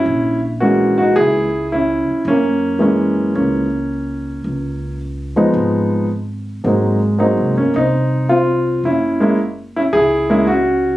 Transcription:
X:1
M:4/4
L:1/8
Q:"Swing" 1/4=109
K:Gb
V:1 name="Grand piano"
[D_F] z [DG] [EG] [FA]2 [DF]2 | [B,D]4 [B,D]4- | [B,D]2 z6 | A,2 A, [B,D] [=CE]2 [CF]2 |
[D_F]2 z [DF] [FA]2 [DG]2 |]
V:2 name="Grand piano"
z2 [_F,A,B,]3 z3 | z2 [_F,A,B,D]3 z3 | z3 [F,A,CE]3 z2 | [G,B,=CE] z [G,B,CE] z4 z |
z [A,B,D_F] z3 [A,B,DF] z2 |]
V:3 name="Upright bass" clef=bass
B,,,4 D,,3 z | G,,4 D,,4 | D,,3 =D,, A,,,4 | A,,,2- (3A,,, =C,, =G,,, C,,4 |
G,,,4 D,,4 |]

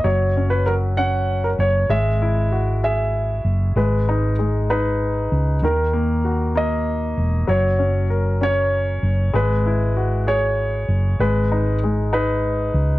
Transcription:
X:1
M:6/8
L:1/16
Q:3/8=65
K:G#m
V:1 name="Grand piano"
c3 B A2 f3 A c2 | e6 e6 | B4 z2 B6 | A6 d6 |
c4 z2 c6 | B6 c6 | B4 z2 B6 |]
V:2 name="Grand piano"
F,2 C2 F,2 C6 | G,2 E2 F2 G6 | G,2 D2 G,2 D6 | D,2 A,2 F2 A,6 |
F,2 C2 A2 C6 | G,2 E2 F2 G6 | G,2 D2 G,2 D6 |]
V:3 name="Fingered electric bass" clef=bass
F,,,8- F,,,2 F,,,2 | G,,,8- G,,,2 F,,,2 | G,,,8- G,,,2 C,,2 | D,,8- D,,2 E,,,2 |
F,,,8- F,,,2 F,,,2 | G,,,8- G,,,2 F,,,2 | G,,,8- G,,,2 C,,2 |]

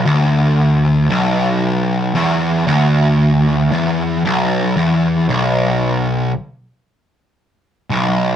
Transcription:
X:1
M:4/4
L:1/8
Q:1/4=57
K:Bm
V:1 name="Distorted electric guitar" clef=bass
D,,2 B,,,2 E,, D,,2 E,, | B,,, E,, B,,,2 z3 B,,, |]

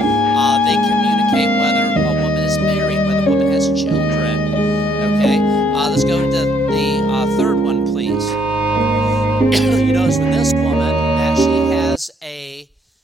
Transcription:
X:1
M:3/4
L:1/8
Q:1/4=92
K:Ab
V:1 name="Violin"
a4 f2 | e4 d z | e2 e2 A2 | c2 B3 z |
c6 | d6 |]
V:2 name="Cello"
B,6 | G,6 | A,6 | F,4- F, z |
E4 C2 | D2 E4 |]
V:3 name="Felt piano"
A,,2 A,2 [CB]2 | E,,2 G,2 [DB]2 | E,,2 A,2 [CB]2 | D,,2 A,2 [DF]2 |
A,,2 B,2 [CA]2 | E,,2 B,2 [DG]2 |]
V:4 name="Double bass" clef=bass
z6 | z6 | z6 | z6 |
A,,,6 | E,,6 |]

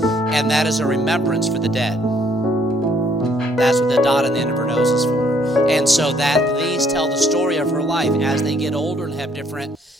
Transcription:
X:1
M:4/4
L:1/8
Q:1/4=75
K:G#phr
V:1 name="Grand piano"
A6- A z | z B c2 B2 c2 | d4 G2 z2 |]
V:2 name="Grand piano"
A,, A, [CF] E, A,, A, [CF] E, | B,, B, [DG] D, B,, B, [DG] D, | C, C [DG] E, [G,,D,B,]4 |]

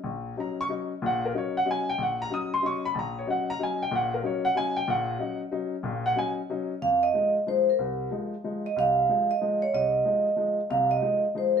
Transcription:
X:1
M:3/4
L:1/8
Q:"Swing" 1/4=186
K:Ebm
V:1 name="Vibraphone"
z6 | z6 | z6 | z6 |
z6 | z6 | z6 | [K:Fm] f e2 z c B- |
B2 z3 e | f3 e2 d | e4- e z | f e2 z c z |]
V:2 name="Upright piano"
z2 b d' z2 | g B d g a =g | g b e' =c' d' _c' | [=ab] d g b _a =g |
g B d g a =g | g3 z3 | z g a z3 | [K:Fm] z6 |
z6 | z6 | z6 | z6 |]
V:3 name="Upright piano" clef=bass
B,,,2 [G,DE] z [G,DE] z | [B,,,B,,]2 [G,DE] z [G,DE] z | B,,,2 [G,DE] z [G,DE] z | B,,,2 [G,DE] z [G,DE] z |
[B,,,B,,]2 [G,DE] z [G,DE] z | [B,,,B,,]2 [G,DE] z [G,DE] z | [B,,,B,,]2 [G,DE] z [G,DE] z | [K:Fm] F,,2 [F,A,E] z [F,A,E] z |
C,,2 [F,A,E] z [F,A,E] z | C,,2 [F,A,E] z [F,A,E] z | C,,2 [F,A,E] z [F,A,E] z | [C,,C,]2 [F,A,E] z [F,A,E] z |]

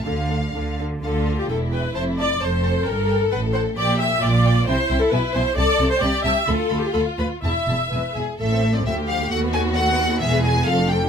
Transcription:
X:1
M:2/4
L:1/16
Q:1/4=132
K:Gdor
V:1 name="Violin section"
f6 z2 | f2 f2 g2 g2 | a2 a2 a2 a2 | g2 g2 ^f2 f2 |
g2 g2 g2 g2 | [K:Am] g2 g2 ^g2 g2 | a2 a2 a2 a2 | b2 b2 b2 b2 |
a2 a2 ^g2 g2 | e3 d e2 f2 | ^f2 ^g2 f4 | e2 ^g2 f2 =g2 |]
V:2 name="Viola section"
[DA]2 [DA]2 [DA]2 [DA]2 | A3 G A2 =B2 | c2 d2 c4 | B3 A =B2 c2 |
d2 e2 d4 | [K:Am] c3 A B2 c2 | d3 c d2 e2 | A3 G A2 B2 |
e6 z2 | [A,A] [Cc] [A,A] [Cc] [F,A] [A,F] [F,A] [A,F] | [A,A] [B,B] [A,A] [B,B] [A,A] [B,B] [A,A] [B,B] | [^G,^G] [B,B] [G,G] [B,B] [FA] [DF] [FA] [DF] |]
V:3 name="Violin section"
f6 z2 | F4 E4- | E4 A4- | A8 |
G4 F4 | [K:Am] E8 | A4 G4 | F8 |
E4 B2 ^G2 | A4 G4 | ^F8 | ^G4 A4 |]
V:4 name="Cello section" clef=bass
D,4 D,4 | D,4 E,,4 | F,,4 F,,4 | G,,4 A,,4 |
B,,4 B,,4 | [K:Am] C,2 C,2 B,,2 B,,2 | C,2 C,2 C,2 C,2 | D,,2 D,,2 D,,2 D,,2 |
E,,2 E,,2 E,,2 E,,2 | A,,4 D,,4 | ^D,,8 | E,,4 F,,4 |]
V:5 name="Double bass section" clef=bass
D,,4 D,,4 | D,,4 E,,,4 | F,,,4 F,,,4 | G,,,4 A,,,4 |
B,,,4 B,,,4 | [K:Am] C,,2 C,,2 B,,,2 B,,,2 | C,,2 C,,2 C,,2 C,,2 | D,,2 D,,2 D,,2 D,,2 |
E,,,2 E,,,2 E,,,2 E,,,2 | A,,,4 D,,4 | ^D,,8 | E,,,4 F,,,4 |]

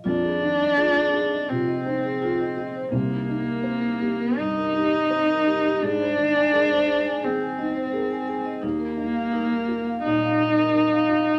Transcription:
X:1
M:4/4
L:1/16
Q:1/4=85
K:Fdor
V:1 name="Vibraphone"
F A z2 F A A e F e c A F e e c | C E z B C E E B C B G E C B B G | A c z a A c c a A a e c A a a e | E B z f E B B f E f e B E f f e |]
V:2 name="Felt piano"
F,,2 E,2 A2 F2 C,2 E2 A2 F2 | C,,2 E2 c2 G2 G,,2 E2 c2 G2 | A,,2 E,2 B2 A2 E,2 E2 B2 A2 | E,,2 E2 B2 F2 B,,2 E2 B2 F2 |]
V:3 name="Cello"
D8 C8 | B,8 E8 | D8 C8 | B,8 E8 |]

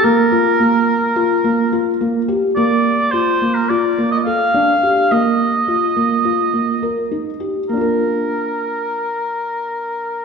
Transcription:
X:1
M:9/8
L:1/16
Q:3/8=71
K:Bb
V:1 name="Oboe"
B12- B2 z4 | d4 c3 B d3 e f6 | e12- e2 z4 | B16- B2 |]
V:2 name="Felt piano"
B,2 F2 B,4 F2 B,2 F2 B,2 G2 | B,4 F2 B,2 F2 B,2 A2 D2 G2 | B,4 F2 B,2 F2 B,2 B2 E2 G2 | [B,DFB]16- [B,DFB]2 |]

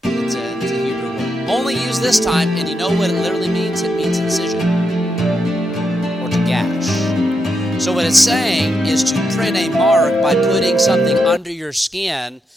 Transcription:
X:1
M:4/4
L:1/8
Q:"Swing 16ths" 1/4=105
K:Cmix
V:1 name="Soft synth lead"
z8 | z8 | z8 | z8 |
z2 e c B c3 |]
V:2 name="Steel-string acoustic guitar"
[C,B,EG] [B,EG] [C,B,EG] [B,EG] [C,B,EG] [B,EG] [C,B,EG] [A,EG] | [F,A,EG] [A,EG] [F,A,EG] [A,EG] [F,A,EG] [A,EG] [F,A,EG] [A,EG] | [B,,F,A,D] [F,A,D] [B,,F,A,D] [F,A,D] [B,,F,A,D] [F,A,D] [B,,F,A,D] [G,C_E] | [_A,,G,C_E] [G,CE] [A,,G,CE] [G,CE] [A,,G,CE] [G,CE] [A,,G,CE] [G,CE] |
[C,G,B,E] [G,B,E] [C,G,B,E] [G,B,E] [C,G,B,E] [G,B,E] [C,G,B,E] [A,EG] |]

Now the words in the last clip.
It's a, it's a Hebrew word. Only used this time, and you know what it literally means? It means incision or to gash. So, what it's saying is to print a mark by putting something under your skin